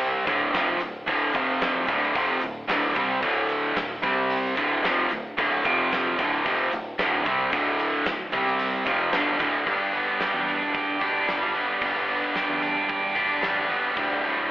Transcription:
Already playing: C2 C3 G3 C4
0.00 open hi-hat, shaker
0.26 D1 D2 A2 D3, kick, open hi-hat, shaker
0.40 shaker
0.53 F1 F2 C3 F3, snare, open hi-hat, shaker
0.79 D1 D2 A2, open hi-hat, shaker
0.93 shaker
1.06 D1 D2 A2 D3, kick, open hi-hat, shaker
1.33 F1 F2 C3 F3, kick, open hi-hat, shaker
1.60 snare, open hi-hat, shaker
1.87 D1 D2 A2 D3, kick, open hi-hat, shaker
2.03 snare
2.13 F1 F2 C3 F3, kick, open hi-hat, shaker
2.40 D1 D2 A2, open hi-hat, shaker
2.68 D1 D2 A2 D3, snare, open hi-hat, shaker
2.94 C2 C3 G3 C4, kick, open hi-hat, shaker
3.08 shaker
3.22 D1 D2 A2 D3, kick, open hi-hat, shaker
3.48 open hi-hat, shaker
3.76 D1 D2 A2, snare, open hi-hat, shaker
4.02 C2 C3 G3 C4, kick, open hi-hat, shaker
4.29 open hi-hat, shaker
4.56 D1 D2 A2 D3, kick, open hi-hat, shaker
4.83 F1 F2 C3 F3, snare, open hi-hat, shaker
5.09 D1 D2 A2, open hi-hat, shaker
5.24 shaker
5.37 D1 D2 A2 D3, kick, open hi-hat, shaker
5.64 F1 F2 C3 F3, kick, open hi-hat, shaker
5.90 snare, open hi-hat, shaker
6.18 D1 D2 A2 D3, kick, open hi-hat, shaker
6.45 F1 F2 C3 F3, kick, open hi-hat, shaker
6.72 D1 D2 A2, open hi-hat, shaker
6.98 D1 D2 A2 D3, snare, open hi-hat, shaker
7.25 C2 C3 G3 C4, kick, open hi-hat, shaker
7.38 shaker
7.51 D1 D2 A2 D3, kick, open hi-hat, shaker
7.79 open hi-hat, shaker
7.92 shaker
8.06 D1 D2 A2, snare, open hi-hat, shaker
8.32 C2 C3 G3 C4, kick, open hi-hat, shaker
8.46 snare, shaker
8.59 open hi-hat, shaker
8.86 F1 F2 C3 F3, kick, open hi-hat, shaker
8.99 shaker
9.13 G1 G2 D3 G3, snare, open hi-hat, shaker
9.39 D1 D2 A2 D3, kick, open hi-hat, shaker
9.53 shaker
9.65 G1 G2 D3 G3 B3 D4 G4, kick, open hi-hat
9.80 G1
9.93 B3, open hi-hat
10.19 G4, snare, open hi-hat
10.34 E2
10.47 D4, open hi-hat
10.61 E1
10.73 G4, kick, open hi-hat
10.99 D3 G3 B3 D4 G4, kick, open hi-hat
11.03 G2
11.27 G1 G2 D3 G3 B3 D4, snare, open hi-hat
11.31 G4
11.55 B3, open hi-hat
11.81 G1 G2 D3 G3 B3 D4 G4, kick, open hi-hat
11.95 G1
12.08 B3, open hi-hat
12.35 G4, snare, open hi-hat
12.50 E2
12.62 D4, open hi-hat
12.76 E1
12.89 G4, kick, open hi-hat
13.15 G2 D3 G3 B3 D4 G4, kick, open hi-hat
13.42 A1 G2 D3 G3 B3 D4 G4, snare, open hi-hat
13.69 B3, open hi-hat
13.96 D1 D2 A2 D3 G3, kick, open hi-hat
14.11 D1
14.24 A2, open hi-hat

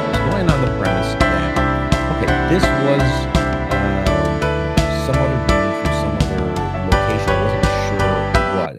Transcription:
Already playing: A2 C#3 E3 A3 B3 C#4 E4 A4 B4 E5 F#5
0.13 A1 C#4 E4 A4 B4 E5, floor tom, ride
0.31 ride
0.48 A1 C#4 E4 A4 B4 E5, kick, snare, ride
0.67 floor tom
0.85 A1 C#4 E4 A4 B4 G5, ride
1.20 C2 C3 D3 G3 C4 D4 E4 G4 C5 E5, kick, ride
1.56 C2 D4 E4 G4 C5 E5, floor tom, ride
1.91 C2 D4 E4 G4 C5 E5, kick, snare, ride
2.27 C2 D4 E4 G4 C5 F#5, floor tom, ride
2.62 D4 E4 G4 C5 E5, kick, ride
2.98 C2 D4 E4 G4 C5 E5, floor tom, ride
3.17 ride
3.35 C2 D4 E4 G4 C5 E5, kick, snare, ride
3.53 floor tom
3.70 C2 D4 E4 G4 C5 E5, ride
4.06 D2 D3 A3 D4 E4 A4 D5, kick, ride
4.25 ride
4.41 D2 E4 A4 B4, ride
4.77 D2 E4 A4 E5, kick, snare, ride
5.13 D2 E4 A4 D5, floor tom, ride
5.48 E4 A4 D5, kick, ride
5.85 D2 E4 A4 D5, floor tom, ride
6.20 D2 D5 F#5, kick, snare, ride
6.38 floor tom
6.56 F#1 F#5 A5, ride
6.74 C#5 E5
6.92 G1 G2 G3 B3 G4 B4 D5, kick, ride
7.10 ride
7.27 G1 G4 B4 C#5, floor tom, ride
7.63 G1 G4 B4 D5, kick, snare, ride
7.99 G1 G4 B4 D5, floor tom, ride
8.34 G4 B4 E5, kick, ride

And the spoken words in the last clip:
I was going on the premise that, okay, this was um, you know, some other being from some other location. I wasn't sure what.